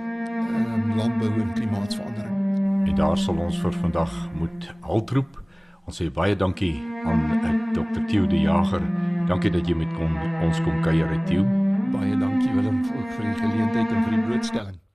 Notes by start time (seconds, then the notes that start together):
Already playing: A#3
1.72 G#3
2.27 G3
3.34 F3
6.55 A#3
8.16 G3
8.68 F3
9.70 E3
11.26 G3
11.83 C4
12.86 A#3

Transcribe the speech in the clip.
ehm um, landbou en klimaatsverandering. En daar sal ons vir vandag moet haltroep. Ons sê baie dankie aan eh, Dr. Theo de Jager. Dankie dat jy met kon, ons kom kuier het Theo. Baie dankie Willem ook vir die geleentheid en vir die blootstelling.